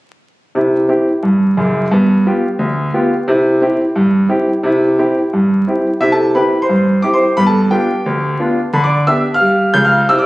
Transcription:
0.55 0.84 C3 medium
0.55 0.75 E4 soft
0.88 1.07 C4 soft
0.88 1.08 E4 soft
0.88 1.08 G4 soft
1.23 1.52 G2 medium
1.57 1.84 F#1 medium
1.57 1.84 F#2 medium
1.91 2.20 G2 medium
1.91 2.12 B3 soft
2.26 2.45 B3 soft
2.26 2.45 F4 soft
2.26 2.45 G4 medium
2.59 2.88 D2 medium
2.94 3.13 B3 soft
2.94 3.13 F4 soft
2.94 3.13 G4 soft
3.28 3.56 C3 medium
3.28 3.48 E4 medium
3.61 3.80 C4 soft
3.61 3.81 E4 soft
3.61 3.81 G4 medium
3.96 4.25 G2 medium
4.29 4.48 C4 soft
4.29 4.48 E4 soft
4.29 4.48 G4 medium
4.63 4.92 C3 medium
4.63 4.84 E4 medium
4.98 5.17 C4 soft
4.98 5.17 E4 soft
4.98 5.18 G4 soft
5.33 5.62 G2 medium
5.67 5.86 C4 soft
5.67 5.86 E4 soft
5.67 5.87 G4 soft
6.01 6.30 C3 medium
6.01 6.21 E4 soft
6.01 6.11 E5 medium
6.12 6.34 A4 soft
6.12 6.35 A5 medium
6.35 6.54 C4 soft
6.35 6.54 E4 soft
6.35 6.54 G4 soft
6.35 6.61 B4 medium
6.35 6.62 B5 medium
6.62 7.01 C5 soft
6.62 7.03 C6 medium
6.69 6.98 G2 medium
7.02 7.22 C4 soft
7.02 7.22 E4 soft
7.02 7.22 G4 soft
7.02 7.12 D6 medium
7.14 7.36 C5 medium
7.14 7.37 C6 medium
7.37 7.66 G2 medium
7.37 7.57 B3 soft
7.37 7.47 B5 medium
7.47 7.70 A4 soft
7.47 7.71 A5 medium
7.71 7.90 B3 soft
7.71 7.90 D4 soft
7.71 7.90 F4 soft
7.71 8.56 G4 medium
7.71 8.59 G5 medium
8.06 8.34 D2 medium
8.39 8.58 B3 soft
8.39 8.58 D4 soft
8.39 8.58 F4 soft
8.73 9.02 D3 medium
8.73 8.83 B5 medium
8.84 9.06 D5 medium
8.84 9.07 D6 medium
9.07 9.26 B3 soft
9.07 9.27 D4 soft
9.07 9.26 G4 soft
9.07 9.33 E5 medium
9.07 9.34 E6 medium
9.34 9.73 F5 medium
9.34 9.75 F6 medium
9.40 9.70 G3 medium
9.74 10.02 C#2 medium
9.74 10.02 C#3 medium
9.74 9.84 G6 medium
9.85 10.08 F5 medium
9.85 10.09 F6 medium
10.09 10.26 C3 medium
10.09 10.26 E4 medium
10.09 10.19 E6 loud
10.18 10.26 D5 medium
10.18 10.26 D6 medium

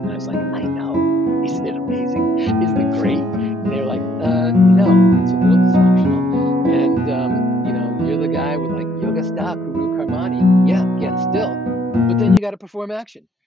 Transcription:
0.00 0.59 C3 medium
0.00 0.32 G#3 soft
0.33 0.60 G#3 soft
0.33 0.61 D#4 medium
0.63 2.40 C#3 medium
0.94 1.43 E4 medium
1.26 1.86 B3 soft
1.58 2.46 C#4 soft
1.88 2.46 B3 soft
2.16 2.45 E4 soft
2.46 4.19 A2 medium
2.76 3.22 C#4 medium
3.04 3.64 G#3 medium
3.33 4.23 A3 soft
3.65 4.24 G#3 medium
3.93 4.23 C#4 medium
4.24 5.11 A#2 medium
4.54 4.84 F#3 medium
4.85 5.11 F#3 medium
4.85 5.11 E4 medium
5.12 6.00 B2 medium
5.41 5.72 F#3 medium
5.73 6.01 F#3 medium
5.73 6.01 D#4 medium
6.04 6.96 C#3 medium
6.33 6.63 B3 medium
6.64 6.94 B3 soft
6.64 6.94 E4 medium
6.96 7.97 B2 medium
7.30 7.63 A3 soft
7.64 7.97 A3 soft
7.64 7.97 D#4 medium
7.99 10.02 E3 medium
8.35 8.90 E4 medium
8.69 9.38 G#3 soft
9.02 10.06 A3 soft
9.39 10.08 G#3 soft
9.75 10.08 E4 soft
10.08 11.92 B2 medium
10.40 11.33 F#3 soft
10.71 11.33 D#4 soft
11.02 11.52 F#4 medium
11.34 11.96 D#4 medium
11.66 11.96 B3 soft
11.94 12.37 A#2 medium
12.27 12.37 F#3 medium

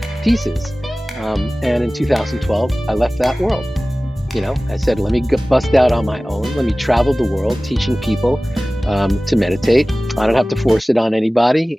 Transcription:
0.00 0.24 D2 medium
0.00 1.35 G3 medium
0.00 0.55 D4 medium
0.00 0.82 B4 medium
0.00 0.27 D5 medium
0.00 finger snap loud
0.00 shaker medium
0.15 finger snap soft
0.15 shaker soft
0.28 1.31 G1 medium
0.28 1.08 B3 medium
0.28 0.79 D5 medium
0.28 kick medium
0.28 shaker soft
0.41 shaker soft
0.55 1.88 D4 medium
0.55 kick medium
0.55 shaker medium
0.70 shaker soft
0.83 1.41 B4 medium
0.83 1.38 E5 loud
0.97 shaker medium
1.09 1.41 B3 medium
1.09 finger snap loud
1.09 shaker medium
1.22 shaker soft
1.35 1.90 D2 medium
1.35 1.62 D3 medium
1.35 1.64 D5 medium
1.35 kick medium
1.49 shaker soft
1.62 3.78 D3 medium
1.62 2.18 A4 medium
1.62 shaker medium
1.75 shaker soft
1.89 2.69 D4 medium
1.89 shaker medium
2.02 2.35 D2 medium
2.02 shaker soft
2.16 2.94 A4 medium
2.16 2.72 C5 medium
2.16 finger snap loud
2.16 shaker medium
2.29 finger snap soft
2.29 shaker soft
2.42 2.64 F2 loud
2.42 3.21 F4 medium
2.42 kick medium
2.42 shaker soft
2.55 shaker soft
2.69 2.91 A1 medium
2.69 4.02 D4 medium
2.69 3.20 D5 medium
2.69 kick medium
2.69 shaker medium
2.84 shaker soft
2.95 3.18 B1 medium
2.95 3.47 A4 medium
2.95 shaker soft
3.10 shaker medium
3.22 3.45 A1 medium
3.22 3.81 F4 medium
3.22 3.31 E5 medium
3.22 finger snap loud
3.22 shaker medium
3.36 shaker soft
3.48 3.71 B1 medium
3.48 3.81 A4 medium
3.48 5.33 D5 medium
3.48 kick medium
3.63 shaker soft
3.75 4.09 C2 loud
3.75 5.89 C3 medium
3.75 kick loud
3.75 shaker medium
3.90 shaker soft
4.03 5.95 C4 medium
4.16 4.27 G1 medium
4.16 shaker soft
4.28 4.52 G1 medium
4.28 5.07 G4 medium
4.28 finger snap loud
4.28 shaker medium
4.43 finger snap soft
4.43 shaker soft
4.55 4.78 C2 medium
4.55 5.33 D4 medium
4.55 kick medium
4.55 shaker soft
4.69 shaker soft
4.82 5.94 G3 medium
4.82 kick medium
4.82 shaker medium
4.96 5.07 G1 medium
4.96 shaker soft
5.09 5.20 D2 medium
5.09 5.60 G4 medium
5.09 kick medium
5.23 5.34 C2 medium
5.23 shaker medium
5.34 5.58 B1 medium
5.34 6.19 D4 medium
5.34 snare medium
5.61 5.74 C2 medium
5.61 5.89 G4 medium
5.61 6.46 A4 medium
5.61 mid tom medium
5.76 floor tom medium
5.88 6.11 D2 loud
5.88 9.39 D3 medium
5.88 7.71 A3 medium
5.88 7.72 D4 medium
5.88 7.72 F4 medium
5.88 6.68 A4 medium
5.88 7.73 C5 medium
5.88 kick loud
5.88 shaker medium
6.03 shaker soft
6.16 7.21 C4 medium
6.29 6.71 D2 medium
6.29 shaker medium
6.42 6.95 D4 medium
6.42 6.80 C5 medium
6.42 snare loud
6.42 shaker medium
6.57 snare soft
6.57 shaker soft
6.69 6.91 C2 medium
6.69 7.48 A4 medium
6.69 kick medium
6.80 6.93 B4 medium
6.80 shaker soft
6.95 7.18 A1 medium
6.95 8.55 D4 medium
6.95 7.73 C5 medium
6.95 kick medium
6.95 shaker medium
7.12 shaker soft
7.22 7.67 D2 medium
7.22 7.81 C4 medium
7.22 shaker soft
7.37 shaker medium
7.49 7.81 A4 medium
7.49 snare loud
7.49 shaker medium
7.64 shaker soft
7.74 7.98 G1 medium
7.74 8.01 G2 medium
7.74 9.84 G3 medium
7.74 9.85 B3 medium
7.74 9.86 D4 medium
7.74 8.01 B4 medium
7.74 kick loud
7.79 9.86 B4 medium
7.90 shaker soft
8.03 8.36 G1 loud
8.03 9.89 G2 medium
8.03 8.83 G4 medium
8.03 8.58 D5 medium
8.03 shaker medium
8.17 shaker soft
8.30 9.35 B3 medium
8.42 8.53 A1 medium
8.42 shaker medium
8.56 8.77 B1 medium
8.56 9.08 D4 medium
8.56 8.82 B4 medium
8.56 snare loud
8.56 shaker medium
8.70 shaker soft
8.83 9.59 G1 loud
8.83 9.62 G4 medium
8.83 9.93 B4 medium
8.83 kick medium
8.96 shaker soft
9.10 9.95 D4 medium
9.10 kick medium
9.10 shaker medium
9.24 shaker soft
9.37 9.95 B3 medium
9.37 shaker soft
9.51 shaker medium
9.62 9.84 G1 loud
9.62 10.15 G4 medium
9.62 snare loud
9.62 shaker medium
9.77 shaker soft
9.88 10.33 A1 medium
9.88 10.14 A2 medium
9.88 10.80 G3 medium
9.88 10.80 C4 medium
9.88 10.80 E4 medium
9.88 10.68 G4 medium
9.88 10.80 A4 medium
9.88 kick loud
9.88 shaker medium
10.03 shaker soft
10.15 10.80 A2 medium
10.15 10.80 G4 medium
10.15 shaker medium
10.30 shaker soft
10.43 10.80 G3 medium
10.55 10.80 A1 medium
10.55 shaker medium
10.68 10.80 C4 medium
10.68 10.80 A4 medium
10.68 snare loud
10.68 shaker medium

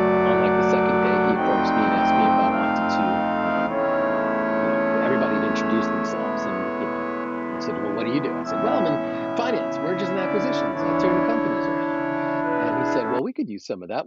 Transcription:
0.00 1.31 F#1 medium
0.00 1.31 F#2 medium
0.00 1.31 F#3 medium
0.00 1.31 A3 medium
0.00 1.31 F#4 medium
0.00 1.31 D5 loud
1.35 3.65 F1 medium
1.35 3.65 F2 medium
1.35 3.65 A3 medium
1.35 3.65 C4 medium
1.35 3.65 D#4 medium
1.35 2.48 G5 loud
2.52 3.66 F5 medium
3.69 6.05 E1 medium
3.69 6.05 E2 medium
3.69 6.05 A3 soft
3.69 6.05 C#4 soft
3.69 6.05 E4 soft
3.69 7.24 C#5 loud
6.07 8.41 E1 medium
6.07 8.42 E2 medium
6.07 8.41 G#3 soft
6.07 8.41 B3 medium
6.07 8.41 E4 soft
8.45 8.95 A1 medium
8.45 8.95 A2 medium
8.45 10.71 C#4 soft
8.45 10.71 E4 medium
8.45 10.14 E5 loud
9.02 9.52 B2 medium
9.59 10.09 C#3 medium
10.17 10.66 D3 medium
10.17 10.66 D5 loud
10.74 11.23 E2 medium
10.74 11.23 E3 medium
10.74 12.97 D4 soft
10.74 12.96 E4 medium
10.74 12.41 C#5 loud
11.32 11.80 D3 medium
11.88 12.36 C#3 medium
12.43 12.92 B2 medium
12.43 12.68 B4 medium
12.70 12.95 G#4 medium
13.00 13.19 A1 medium
13.00 13.19 A2 medium
13.00 13.19 C#4 soft
13.00 13.19 E4 medium
13.00 13.19 A4 loud

